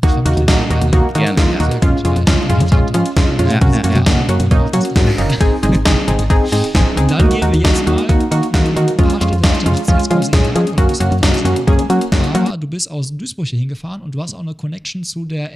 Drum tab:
HH |x-xxx-xxx-xxx-xx|x-xxx-xxx-xxx-xx|x-xxx-xxx-xxx-xx|x-xxx-xxx-xxx-xx|
SD |----o-------o---|----o-------o---|----o-------o---|----o-------o---|
BD |o---o---o---o---|o---o---o---o---|o---o---o---o---|o---o---o---o---|

HH |xxxxxxxxxxxxxxxx|xxxxxxxxxxxxxxxx|xxxxxxxxxxxxxxxx|
SD |----o-------o---|----o-------o---|----o-------o---|
BD |o---o---o---o---|o---o---o---o---|o---o---o---o---|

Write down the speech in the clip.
Ich vermittel da gerne. Gerne, ja. Sehr gut, ja. Ich werde dann Headhunter. Ich werde mir noch so ja, Visitenkarten ja, ja. drucken und mach das dann. und dann gehen wir jetzt mal ein paar Städte weiter. Wir sitzen jetzt quasi in Hagen, weil du bist ja netterweise hier hingekommen. Aber du bist aus Duisburg hier hingefahren und du hast auch eine Connection zu der